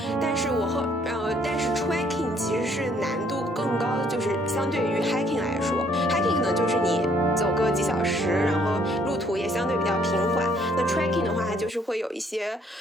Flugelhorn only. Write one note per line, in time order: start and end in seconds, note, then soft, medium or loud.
0.04 0.58 C#4 loud
0.62 1.20 E4 medium
1.21 1.79 F4 medium
1.79 2.37 D4 medium
2.38 2.66 E4 medium
2.67 3.26 C4 medium
3.27 3.59 F4 medium
3.58 4.16 G4 medium
4.15 4.73 D4 medium
4.73 5.30 C#4 medium
5.31 5.72 C#4 medium
5.89 7.01 D4 medium
7.03 7.60 F4 medium
7.60 8.21 F4 medium
8.19 9.09 G4 medium
9.36 10.53 A#4 medium
10.58 11.45 C5 medium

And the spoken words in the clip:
但是我后呃，但是 trekking 其实是难度更高，就是相对于 hiking 来说，hiking 可能就是你走个几小时，然后路途也相对比较平缓。那 trekking 的话，它就是会有一些